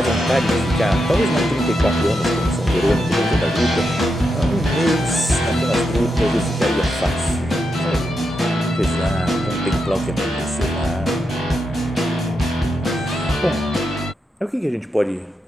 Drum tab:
CC |x---------------|----------------|x---------------|--------------x-|
HH |--o-o-o-o-o-o-o-|o-o-o-o-o-o-o-o-|--o-o-o-o-o-o-o-|o-o-o-o-o-o-o---|
SD |----o-------o---|-o--o-------o---|-o--o-------o---|----o-------o---|
BD |------o-o-o-----|o-----o-o-o---o-|------o-o-o-----|o-----o-o-----o-|

CC |----------------|----------------|----------------|----------------|
HH |x-x-x-x-x-x-x-x-|x-x-x-x-x-x-x-x-|x-x-x-x-x-x-x-x-|x-x-x-x-x-x-x-x-|
SD |----o-------o---|----o-------o---|----o-------o---|----o-------o---|
BD |o-o-----o-------|o-o-----o-------|o-o-----o-------|o-o-----o-------|